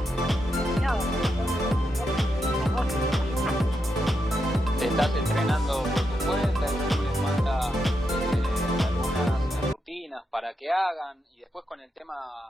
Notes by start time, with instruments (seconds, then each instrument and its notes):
Already playing: detuned saw bass F1, string section F3 C4 A4 C5
0.06 open hi-hat, shaker
0.18 detuned saw bass F1, supersaw synth F3 A3 C4 A4 D5, digital synth lead D6, shaker
0.29 detuned saw bass F1, supersaw synth F3 A3 C4 A4 D5, digital synth lead D6, kick, clap, shaker
0.53 detuned saw bass F1, supersaw synth F3 A3 C4 A4 F5, digital synth lead F6, open hi-hat, shaker
0.65 detuned saw bass F1, supersaw synth F3 A3 C4 A4 C5, digital synth lead C6, shaker
0.77 detuned saw bass F1, supersaw synth F3 A3 C4 A4 F5, digital synth lead F6, kick, shaker
0.88 detuned saw bass F1, supersaw synth F3 A3 C4 A4 D5, digital synth lead D6, high woodblock, shaker
1.00 open hi-hat, shaker
1.12 detuned saw bass F1, supersaw synth F3 A3 C4 A4 D5, digital synth lead D6, shaker
1.24 detuned saw bass F2, supersaw synth F3 A3 C4 A4 D5, digital synth lead D6, kick, clap, shaker
1.47 detuned saw bass F2, supersaw synth F3 A3 C4 A4 C5, digital synth lead C6, open hi-hat, shaker
1.59 detuned saw bass F1, supersaw synth F3 A3 C4 A4 D5, digital synth lead D6, shaker
1.71 detuned saw bass C2, string section D3 G4, supersaw synth D3 G3 C4 G4 C5, digital synth lead C6, kick, shaker
1.95 open hi-hat, shaker
2.07 detuned saw bass C2, supersaw synth D3 G3 C4 G4 D5, digital synth lead D6, shaker
2.18 detuned saw bass C2, supersaw synth D3 G3 C4 G4 D5, digital synth lead D6, kick, clap, shaker
2.42 detuned saw bass C2, supersaw synth D3 G3 C4 G4 E5, digital synth lead E6, open hi-hat, shaker
2.54 detuned saw bass C2, supersaw synth D3 G3 C4 G4 C5, digital synth lead C6, shaker
2.66 detuned saw bass C2, supersaw synth D3 G3 C4 G4 E5, digital synth lead E6, kick, shaker
2.77 detuned saw bass C2, supersaw synth D3 G3 C4 G4 D5, digital synth lead D6, high woodblock, shaker
2.89 open hi-hat, shaker
3.01 detuned saw bass C2, supersaw synth D3 G3 C4 G4 D5, digital synth lead D6, shaker
3.13 detuned saw bass C2, supersaw synth D3 G3 C4 G4 D5, digital synth lead D6, kick, clap, shaker
3.37 detuned saw bass C2, supersaw synth D3 G3 C4 G4 C5, digital synth lead C6, open hi-hat, shaker
3.48 detuned saw bass C2, supersaw synth D3 G3 C4 G4 D5, digital synth lead D6, shaker
3.60 detuned saw bass A1, string section E3 A4, supersaw synth E3 A3 C4 A4 C5, digital synth lead C6, kick, shaker
3.72 clap, shaker
3.84 open hi-hat, shaker
3.96 detuned saw bass A1, supersaw synth E3 A3 C4 A4 D5, digital synth lead D6, shaker
4.07 detuned saw bass A1, supersaw synth E3 A3 C4 A4 D5, digital synth lead D6, kick, clap, shaker
4.31 detuned saw bass A1, supersaw synth E3 A3 C4 A4 E5, digital synth lead E6, open hi-hat, shaker
4.43 detuned saw bass A1, supersaw synth E3 A3 C4 A4 C5, digital synth lead C6, shaker
4.55 detuned saw bass A1, supersaw synth E3 A3 C4 A4 E5, digital synth lead E6, kick, swell, shaker
4.67 detuned saw bass A1, supersaw synth E3 A3 C4 A4 D5, digital synth lead D6, high woodblock, shaker
4.78 open hi-hat, shaker
4.90 detuned saw bass A1, supersaw synth E3 A3 C4 A4 D5, digital synth lead D6, shaker
5.02 kick, clap, shaker
5.14 detuned saw bass A1, supersaw synth E3 A3 C4 A4 D5, digital synth lead D6
5.25 detuned saw bass A2, supersaw synth E3 A3 C4 A4 E5, digital synth lead E6, open hi-hat, shaker
5.37 high woodblock, shaker
5.49 detuned saw bass G1, string section D3 B3 G4 B4, supersaw synth D3 G3 B3 G4 B4, digital synth lead B5, kick, crash, shaker
5.73 open hi-hat, shaker
5.84 detuned saw bass G1, supersaw synth D3 G3 B3 G4 D5, digital synth lead D6, shaker
5.96 detuned saw bass G1, supersaw synth D3 G3 B3 G4 D5, digital synth lead D6, kick, clap, shaker
6.20 detuned saw bass G1, supersaw synth D3 G3 B3 G4 E5, digital synth lead E6, open hi-hat, shaker
6.32 detuned saw bass G1, supersaw synth D3 G3 B3 G4 B4, digital synth lead B5, shaker
6.43 detuned saw bass G1, supersaw synth D3 G3 B3 G4 E5, digital synth lead E6, kick, shaker
6.55 detuned saw bass G1, supersaw synth D3 G3 B3 G4 D5, digital synth lead D6, high woodblock, shaker
6.67 open hi-hat, shaker
6.79 detuned saw bass G1, supersaw synth D3 G3 B3 G4 D5, digital synth lead D6, shaker
6.91 detuned saw bass G2, supersaw synth D3 G3 B3 G4 D5, digital synth lead D6, kick, clap, shaker
7.14 detuned saw bass G2, supersaw synth D3 G3 B3 G4 B4, digital synth lead B5, open hi-hat, shaker
7.26 detuned saw bass G2, supersaw synth D3 G3 B3 G4 D5, digital synth lead D6, shaker
7.38 detuned saw bass F1, string section F3 C4 A4 C5, supersaw synth F3 A3 C4 A4 C5, digital synth lead C6, kick, shaker
7.62 open hi-hat, shaker
7.73 detuned saw bass F1, supersaw synth F3 A3 C4 A4 D5, digital synth lead D6, shaker
7.85 detuned saw bass F1, supersaw synth F3 A3 C4 A4 D5, digital synth lead D6, kick, clap, shaker
8.09 detuned saw bass F1, supersaw synth F3 A3 C4 A4 F5, digital synth lead F6, open hi-hat, shaker
8.21 detuned saw bass F1, supersaw synth F3 A3 C4 A4 C5, digital synth lead C6, shaker
8.32 detuned saw bass F1, supersaw synth F3 A3 C4 A4 F5, digital synth lead F6, kick, shaker
8.44 detuned saw bass F1, supersaw synth F3 A3 C4 A4 D5, digital synth lead D6, high woodblock, shaker
8.56 open hi-hat, shaker
8.68 detuned saw bass F1, supersaw synth F3 A3 C4 A4 D5, digital synth lead D6, shaker
8.80 detuned saw bass F2, supersaw synth F3 A3 C4 A4 D5, digital synth lead D6, kick, clap, shaker
9.03 detuned saw bass F1, supersaw synth F3 A3 C4 A4 C5, digital synth lead C6, open hi-hat, shaker
9.15 detuned saw bass F2, supersaw synth F3 A3 C4 A4 D5, digital synth lead D6, shaker
9.27 detuned saw bass C2, string section D3 G4, supersaw synth D3 G3 C4 G4 C5, digital synth lead C6, kick, shaker
9.51 open hi-hat, shaker
9.62 detuned saw bass C2, supersaw synth D3 G3 C4 G4 D5, digital synth lead D6, shaker